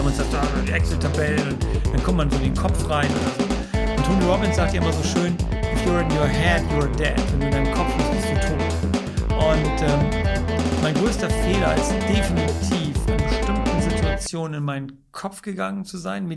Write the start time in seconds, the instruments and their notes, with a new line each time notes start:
Already playing: detuned saw bass A1
0.09 closed hi-hat
0.19 snare, closed hi-hat
0.32 snare, closed hi-hat
0.43 snare, closed hi-hat
0.56 snare, closed hi-hat, high conga
0.67 detuned saw bass E2, closed hi-hat
0.80 kick, closed hi-hat
0.90 closed hi-hat
1.03 snare
1.14 closed hi-hat, open hi-hat, high bongo
1.27 detuned saw bass E2, closed hi-hat, high conga
1.38 snare, closed hi-hat
1.50 closed hi-hat, low conga
1.61 detuned saw bass A1, kick, closed hi-hat
1.74 kick, closed hi-hat, high bongo
1.85 detuned saw bass A1, kick, closed hi-hat
1.98 snare, closed hi-hat
2.09 closed hi-hat, high bongo
2.21 closed hi-hat
2.32 snare, closed hi-hat
2.45 kick, closed hi-hat, high conga
2.56 detuned saw bass E2, closed hi-hat
2.69 kick, closed hi-hat
2.79 closed hi-hat, low conga
2.92 closed hi-hat
3.03 snare, closed hi-hat
3.10 snare, closed hi-hat
3.16 detuned saw bass E2, snare, closed hi-hat, low conga
3.21 snare, closed hi-hat
3.27 snare, closed hi-hat
3.39 snare, closed hi-hat, high conga
3.50 detuned saw bass A1, snare, closed hi-hat
3.63 closed hi-hat
3.74 detuned saw bass A1, clean electric guitar A3, kick, closed hi-hat
3.87 clean electric guitar A3, closed hi-hat
3.97 clean electric guitar C4, snare, closed hi-hat
4.10 snare, closed hi-hat
4.21 clean electric guitar D4, snare, closed hi-hat
4.34 clean electric guitar A3, snare, closed hi-hat, high conga
4.45 detuned saw bass E2, clean electric guitar A3, closed hi-hat
4.58 clean electric guitar G3, kick, closed hi-hat
4.68 closed hi-hat
4.81 clean electric guitar A3, snare
4.92 closed hi-hat, open hi-hat, high bongo
5.04 detuned saw bass E2, closed hi-hat, high conga
5.16 snare, closed hi-hat
5.28 closed hi-hat, low conga
5.39 detuned saw bass A1, kick, closed hi-hat
5.52 clean electric guitar A3, kick, closed hi-hat, high bongo
5.63 detuned saw bass A1, clean electric guitar A3, kick, closed hi-hat
5.76 clean electric guitar A3, snare, closed hi-hat
5.86 clean electric guitar C4, closed hi-hat, high bongo
6.00 closed hi-hat
6.10 clean electric guitar D4, snare, closed hi-hat
6.23 clean electric guitar A3, kick, closed hi-hat, high conga
6.33 detuned saw bass E2, clean electric guitar A3, closed hi-hat
6.46 clean electric guitar G3, kick, closed hi-hat
6.58 closed hi-hat, low conga
6.70 detuned saw bass C2, clean electric guitar A3, closed hi-hat
6.81 detuned saw bass A1, closed hi-hat
6.93 closed hi-hat, low conga
7.05 closed hi-hat
7.16 snare, closed hi-hat, high conga
7.28 detuned saw bass E2, kick, closed hi-hat
7.41 clean electric guitar A3, closed hi-hat
7.52 detuned saw bass A1, clean electric guitar A3, kick, closed hi-hat
7.65 clean electric guitar A3, closed hi-hat
7.75 clean electric guitar C4, snare, closed hi-hat
7.88 snare, closed hi-hat
7.99 clean electric guitar D4, snare, closed hi-hat
8.12 clean electric guitar A3, snare, closed hi-hat, high conga
8.23 detuned saw bass E2, clean electric guitar A3, closed hi-hat
8.36 clean electric guitar G3, kick, closed hi-hat
8.47 closed hi-hat
8.59 clean electric guitar A3, snare
8.70 closed hi-hat, open hi-hat, high bongo
8.83 detuned saw bass E2, closed hi-hat, high conga
8.94 snare, closed hi-hat
9.07 closed hi-hat, low conga
9.17 detuned saw bass A1, kick, closed hi-hat
9.30 clean electric guitar A3, kick, closed hi-hat, high bongo
9.41 detuned saw bass A1, clean electric guitar A3, kick, closed hi-hat
9.54 clean electric guitar A3, snare, closed hi-hat
9.64 clean electric guitar C4, closed hi-hat, high bongo
9.77 closed hi-hat
9.88 clean electric guitar D4, snare, closed hi-hat
10.00 clean electric guitar A3, kick, closed hi-hat, high conga
10.12 detuned saw bass E2, clean electric guitar A3, closed hi-hat
10.24 clean electric guitar G3, kick, closed hi-hat
10.35 closed hi-hat, low conga
10.48 clean electric guitar A3, closed hi-hat
10.59 snare, closed hi-hat
10.65 snare, closed hi-hat
10.72 detuned saw bass E2, snare, closed hi-hat, low conga
10.77 snare, closed hi-hat
10.83 snare, closed hi-hat
10.95 snare, closed hi-hat, high conga
11.06 detuned saw bass A1, snare, closed hi-hat
11.19 clean electric guitar A3, closed hi-hat
11.30 detuned saw bass A1, clean electric guitar A3, kick, closed hi-hat
11.43 clean electric guitar A3, closed hi-hat
11.53 clean electric guitar C4, snare, closed hi-hat
11.66 snare, closed hi-hat
11.77 clean electric guitar D4, snare, closed hi-hat
11.90 clean electric guitar A3, snare, closed hi-hat, high conga
12.01 detuned saw bass E2, clean electric guitar A3, closed hi-hat
12.13 clean electric guitar G3, kick, closed hi-hat
12.24 closed hi-hat
12.37 clean electric guitar A3, snare
12.48 closed hi-hat, open hi-hat, high bongo
12.61 detuned saw bass E2, closed hi-hat, high conga
12.71 snare, closed hi-hat
12.84 closed hi-hat, low conga
12.95 detuned saw bass A1, kick, closed hi-hat
13.08 clean electric guitar A3, kick, closed hi-hat, high bongo
13.19 detuned saw bass A1, clean electric guitar A3, kick, closed hi-hat
13.32 clean electric guitar A3, snare, closed hi-hat
13.42 clean electric guitar C4, closed hi-hat, high bongo
13.56 closed hi-hat
13.66 clean electric guitar D4, snare, closed hi-hat
13.78 clean electric guitar A3, kick, closed hi-hat, high conga
13.90 detuned saw bass E2, clean electric guitar A3, closed hi-hat
14.02 clean electric guitar G3, kick, closed hi-hat
14.13 reverse cymbal